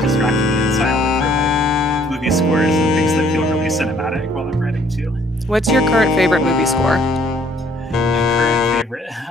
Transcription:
0.00 2.22 C2 medium
0.00 0.07 G#2 soft
0.00 2.27 G3 soft
0.00 2.28 C4 medium
0.00 2.27 D4 soft
0.00 2.27 A#4 soft
0.05 0.85 A2 medium
0.84 1.22 C3 medium
1.20 2.12 D3 medium
2.26 4.12 F2 medium
2.26 4.52 F3 medium
2.26 4.53 A3 medium
2.26 4.54 C4 soft
2.31 4.13 D#3 medium
2.31 4.54 D#4 medium
3.42 3.93 D#5 soft
3.70 4.17 C5 soft
3.99 4.33 A4 soft
4.15 4.50 A1 medium
4.29 4.66 F4 soft
4.53 6.74 A#1 medium
5.67 6.44 D#3 medium
5.67 8.82 G#3 soft
5.67 8.82 A#3 soft
5.67 6.39 C4 soft
5.67 8.82 D#4 medium
6.41 7.54 C3 medium
6.41 8.82 C4 soft
6.77 7.86 F1 medium
7.90 8.82 E1 medium
7.90 8.82 A#2 medium

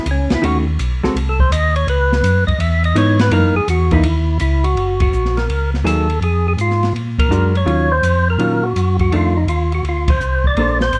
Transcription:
0.06 0.28 C#2 loud
0.06 hi-hat pedal medium
0.06 ride medium
0.11 0.32 C#4 medium
0.30 0.37 C#2 soft
0.30 snare medium
0.30 ride medium
0.34 0.45 E4 loud
0.42 0.78 D#2 medium
0.42 0.64 D#3 medium
0.42 0.64 A3 medium
0.42 0.64 C#4 medium
0.42 0.64 F#4 medium
0.42 0.58 F#4 loud
0.42 ride medium
0.79 1.01 B1 loud
0.79 hi-hat pedal medium
0.79 ride medium
1.03 1.09 B1 soft
1.03 1.14 G#3 medium
1.03 1.14 C4 medium
1.03 1.15 F#4 medium
1.03 1.15 A4 medium
1.03 snare soft
1.15 1.50 C2 medium
1.15 ride medium
1.29 1.40 A4 medium
1.39 1.51 C5 medium
1.39 kick medium
1.51 1.86 D#2 medium
1.51 1.75 D#5 loud
1.51 hi-hat pedal medium
1.51 ride medium
1.76 1.88 C#5 loud
1.76 ride medium
1.87 2.22 C#2 medium
1.87 2.44 B4 medium
1.87 ride medium
2.12 snare soft
2.23 2.45 F#2 loud
2.23 hi-hat pedal medium
2.23 ride medium
2.47 2.53 F#2 soft
2.47 2.59 D#5 medium
2.47 kick medium
2.47 ride medium
2.58 2.94 E2 medium
2.58 2.83 E5 loud
2.58 ride medium
2.84 2.96 D#5 medium
2.84 ride medium
2.95 3.30 G#2 loud
2.95 3.17 E3 medium
2.95 3.17 B3 medium
2.95 3.17 D#4 medium
2.95 3.20 C#5 loud
2.95 hi-hat pedal medium
2.95 ride medium
3.19 3.32 B4 medium
3.19 snare medium
3.19 ride medium
3.31 3.53 F#2 medium
3.31 3.53 E3 medium
3.31 3.53 A#3 medium
3.31 3.54 D#4 medium
3.31 3.56 A#4 medium
3.31 ride medium
3.54 3.61 F#2 soft
3.54 3.68 G#4 loud
3.68 4.03 E2 loud
3.68 3.92 F#4 medium
3.68 hi-hat pedal medium
3.68 ride medium
3.91 4.03 E3 medium
3.91 4.03 A#3 medium
3.91 4.04 D#4 medium
3.91 4.38 E4 medium
3.91 kick medium
3.91 ride medium
4.03 4.39 D#2 loud
4.03 ride medium
4.40 4.76 C#2 loud
4.40 4.65 E4 medium
4.40 hi-hat pedal medium
4.40 ride medium
4.64 5.00 F#4 loud
4.64 ride medium
4.75 5.11 F#1 medium
4.75 ride medium
5.00 5.38 F#4 medium
5.00 kick medium
5.00 ride medium
5.13 5.48 A#1 medium
5.13 hi-hat pedal soft
5.25 snare soft
5.37 5.70 A#4 medium
5.37 snare soft
5.37 ride soft
5.48 5.84 C#2 medium
5.48 ride medium
5.74 snare soft
5.84 6.20 D#2 medium
5.84 6.06 F#3 medium
5.84 6.06 A#3 soft
5.84 6.06 D#4 medium
5.84 6.07 G#4 medium
5.84 6.20 A4 medium
5.84 hi-hat pedal medium
5.84 ride medium
6.10 ride soft
6.21 6.56 F2 medium
6.21 6.47 G#4 medium
6.21 ride medium
6.48 6.53 G#4 medium
6.57 6.93 G#2 medium
6.57 6.93 F4 medium
6.57 hi-hat pedal medium
6.57 ride medium
6.71 snare soft
6.83 snare soft
6.83 ride soft
6.93 7.29 A#2 medium
6.93 ride medium
7.19 7.56 A#4 loud
7.19 kick medium
7.19 ride medium
7.29 7.65 F#2 medium
7.29 7.52 G#3 medium
7.29 7.52 D4 medium
7.29 7.52 F#4 medium
7.29 hi-hat pedal medium
7.55 7.93 C#5 medium
7.55 ride soft
7.65 8.01 D#2 medium
7.65 7.88 D#3 medium
7.65 7.88 F#3 medium
7.65 7.88 C#4 medium
7.65 7.88 F4 medium
7.65 ride medium
7.92 8.28 C5 loud
8.02 8.37 F2 medium
8.02 hi-hat pedal medium
8.02 ride medium
8.30 8.65 A#4 medium
8.38 8.73 A#2 medium
8.38 8.60 D#3 medium
8.38 8.61 F#3 medium
8.38 8.61 C#4 medium
8.38 8.61 F4 medium
8.38 ride medium
8.63 8.97 F#4 medium
8.75 9.10 F#2 medium
8.75 hi-hat pedal medium
8.75 ride medium
8.99 9.12 F#4 medium
8.99 kick medium
8.99 ride soft
9.11 9.46 F2 medium
9.11 9.33 D#3 medium
9.11 9.33 A3 medium
9.11 9.34 D4 medium
9.11 ride medium
9.16 9.38 F4 medium
9.37 9.48 D#4 medium
9.46 9.82 D#2 medium
9.46 9.73 F4 medium
9.46 hi-hat pedal medium
9.46 ride medium
9.72 9.85 F#4 medium
9.72 ride soft
9.83 10.18 D2 medium
9.83 ride medium
9.89 10.11 F4 medium
10.08 10.46 C5 medium
10.08 kick medium
10.08 ride medium
10.20 10.55 C2 medium
10.20 hi-hat pedal medium
10.44 10.79 D5 loud
10.44 kick medium
10.56 10.91 A#1 medium
10.56 10.78 A#3 medium
10.56 10.79 D4 medium
10.56 10.79 A4 medium
10.56 10.79 C5 medium
10.56 ride medium
10.81 10.99 C5 loud
10.81 snare medium
10.92 10.99 A1 medium
10.92 hi-hat pedal medium
10.92 ride medium

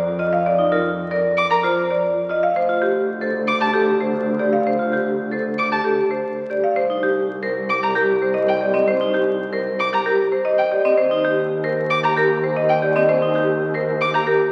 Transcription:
0.00 2.42 F2 medium
0.19 0.36 F4 medium
0.19 0.36 D#5 medium
0.33 0.50 F5 medium
0.46 0.63 D5 medium
0.59 0.76 D#4 medium
0.72 0.89 F4 medium
0.72 0.89 A#4 medium
1.11 1.28 A#4 medium
1.11 1.28 D5 medium
1.37 1.47 D6 medium
1.50 1.68 A#4 medium
1.50 1.60 A#5 medium
1.63 1.81 F4 medium
1.63 1.81 C5 medium
1.90 2.07 D5 medium
2.29 2.47 F4 medium
2.29 2.47 D#5 medium
2.43 2.60 F5 medium
2.56 6.62 D2 medium
2.56 2.73 C5 medium
2.69 2.86 F4 medium
2.82 2.99 G4 medium
3.21 3.39 A4 medium
3.21 3.39 C5 medium
3.47 3.58 D6 medium
3.61 3.78 G4 medium
3.61 3.71 A5 medium
3.74 3.91 G4 medium
3.74 3.91 A4 medium
4.00 4.18 C5 medium
4.39 4.57 G4 medium
4.39 4.57 D5 medium
4.53 4.70 F5 medium
4.67 4.84 C5 medium
4.79 4.97 F4 medium
4.92 5.10 G4 medium
5.31 5.49 A4 medium
5.31 5.50 C5 medium
5.58 5.68 D6 medium
5.72 5.89 G4 medium
5.72 5.82 A5 medium
5.84 6.02 G4 medium
5.84 6.02 A4 medium
6.11 6.28 C5 medium
6.50 6.68 G4 soft
6.50 6.68 D5 medium
6.64 6.81 F5 medium
6.76 10.83 C2 medium
6.76 6.94 C5 medium
6.90 7.07 D#4 medium
7.03 7.20 G4 medium
7.43 7.60 A#4 medium
7.43 7.60 C5 medium
7.69 7.79 D6 medium
7.83 8.00 G4 medium
7.83 7.92 A#5 medium
7.95 8.13 G4 medium
7.95 8.13 A#4 medium
8.22 8.39 C5 medium
8.34 8.52 D#5 medium
8.48 8.58 G5 medium
8.61 8.78 G4 medium
8.61 8.78 D5 medium
8.74 8.91 C4 medium
8.74 8.92 D#5 medium
8.88 9.05 C5 medium
9.01 9.18 D#4 medium
9.14 9.31 G4 medium
9.53 9.70 A#4 medium
9.53 9.70 C5 medium
9.79 9.89 D6 medium
9.93 10.10 G4 medium
9.93 10.03 A#5 medium
10.06 10.23 G4 medium
10.06 10.23 A#4 medium
10.32 10.49 C5 medium
10.45 10.62 D#5 medium
10.58 10.68 G5 medium
10.71 10.89 G4 medium
10.71 10.89 D5 medium
10.85 11.02 C4 medium
10.85 11.02 D#5 medium
10.97 14.51 D#2 medium
10.97 11.15 C5 medium
11.11 11.28 D#4 medium
11.24 11.42 G4 medium
11.64 11.81 A#4 medium
11.64 11.81 C5 medium
11.90 12.00 D6 medium
12.04 12.21 G4 medium
12.04 12.13 A#5 medium
12.16 12.34 G4 medium
12.16 12.34 A#4 medium
12.44 12.60 C5 medium
12.56 12.73 D#5 medium
12.69 12.79 G5 medium
12.82 12.99 G4 medium
12.82 12.99 D5 medium
12.96 13.13 C4 medium
12.96 13.13 D#5 medium
13.09 13.26 C5 medium
13.22 13.39 D#4 medium
13.35 13.52 G4 medium
13.74 13.92 A#4 medium
13.74 13.92 C5 medium
14.01 14.11 D6 medium
14.14 14.31 G4 medium
14.14 14.24 A#5 medium
14.27 14.44 G4 medium
14.27 14.44 A#4 medium

